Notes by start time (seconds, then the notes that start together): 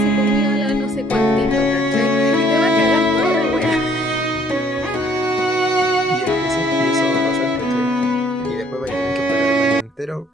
Already playing: C#3 G#3 C#4 E4 G#4
0.27 C#4
0.69 G#4
1.10 C#3 A3 F#4 A4
1.51 C#4 C#5
1.94 A3
2.34 C#4 E4 E5
2.76 A3
3.18 F#4
3.25 F#4 F#5
3.34 E4 E5
3.43 D#4 D#5
3.52 E4 E5
3.62 B2 D#4 F#4 D#5
4.04 D#4
4.49 B3 C#4 C#5
4.86 G#4 G#5
4.94 D#4 F#4 F#5
5.38 B3
5.82 F#4
6.26 C#3 E4 G#4 E5
6.71 C#4
7.14 B3
7.59 B3 C#4 B4
8.03 B3
8.45 G#4
8.87 F#2 C#4 F#4 C#5
9.29 E4
9.71 A#3